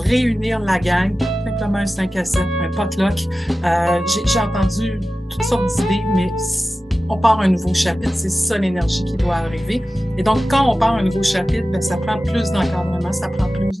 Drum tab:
CC |------------|------------|x-----------|
HH |xxxxxxxxxxxx|xxxxxxxxxxxx|-xxxxxxxxxxx|
SD |---o-----o--|---o-----o--|---o-----o-o|
BD |o-----o----o|o-----o----o|o-----o----o|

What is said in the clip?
réunir la gang, simplement un 5 à 7, un potluck. J'ai entendu toutes sortes d'idées, mais on part un nouveau chapitre, c'est ça l'énergie qui doit arriver. Et donc, quand on part un nouveau chapitre, ben, ça prend plus d'encadrement, ça prend plus